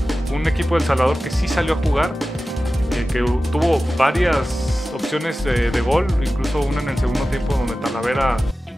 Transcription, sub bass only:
0.09 0.25 G1 loud
0.27 0.43 G1 medium
0.45 1.14 D#2 medium
1.33 2.02 C2 medium
2.56 2.72 C2 loud
2.74 2.90 C2 loud
2.92 3.08 G1 medium
3.09 3.25 G1 medium
3.27 3.96 D#2 medium
4.15 4.67 C2 medium
5.39 5.55 F1 medium
5.57 5.72 F1 loud
5.74 5.90 C2 medium
5.92 6.08 C2 medium
6.09 6.79 G#1 medium
6.98 7.67 F1 medium
8.21 8.37 F1 medium
8.39 8.51 F1 loud

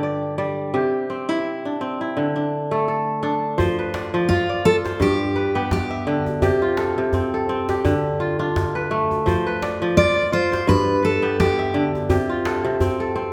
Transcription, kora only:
0.00 0.79 G2 medium
0.00 0.79 D3 medium
0.00 0.48 F4 medium
0.00 0.73 G4 medium
0.00 0.47 A4 medium
0.00 0.38 D5 medium
0.38 0.79 G3 medium
0.38 1.49 D5 medium
0.74 2.21 C3 medium
0.74 2.15 G4 medium
1.10 1.80 C4 medium
1.29 2.00 E4 medium
1.65 2.35 D4 medium
1.81 3.61 C4 medium
2.01 3.58 E4 medium
2.17 3.64 D3 medium
2.36 3.22 D4 medium
2.71 4.71 A3 medium
2.71 2.88 A4 medium
2.88 3.22 A4 medium
3.23 4.91 D4 medium
3.23 4.54 A4 medium
3.58 4.13 F3 medium
3.58 4.77 C5 medium
3.79 4.90 B4 medium
3.94 4.49 D5 medium
4.14 5.06 F3 medium
4.30 4.65 F4 medium
4.49 5.60 D5 medium
4.65 5.96 F4 medium
4.84 5.42 C5 medium
5.00 6.48 G2 medium
5.36 6.48 B4 medium
5.55 6.48 B3 medium
5.55 6.42 G4 medium
5.90 6.68 E5 medium
6.07 6.48 D3 medium
6.42 6.97 C3 medium
6.42 7.69 G4 medium
6.62 8.13 F4 medium
6.78 7.33 A4 medium
6.98 7.90 C3 medium
7.14 7.49 C4 medium
7.34 8.66 A4 medium
7.49 8.81 C4 medium
7.70 9.11 G4 medium
7.85 9.32 D3 medium
8.20 8.39 F4 medium
8.39 10.07 D4 medium
8.39 9.91 F4 medium
8.75 9.32 B4 medium
8.91 10.90 A3 medium
9.26 9.81 F3 medium
9.26 10.45 C5 medium
9.47 10.58 B4 medium
9.62 10.16 D5 medium
9.82 10.73 F3 medium
9.97 10.32 F4 medium
10.16 11.27 D5 medium
10.32 11.65 F4 medium
10.52 11.09 C5 medium
10.67 12.14 G2 medium
11.03 12.16 B4 medium
11.22 12.16 B3 medium
11.22 12.10 G4 medium
11.59 12.35 E5 medium
11.74 12.14 D3 medium
12.10 12.63 C3 medium
12.10 13.32 G4 medium
12.29 13.32 F4 medium
12.46 13.00 A4 medium
12.65 13.32 C3 medium
12.81 13.15 C4 medium
13.00 13.32 A4 medium
13.16 13.32 C4 medium

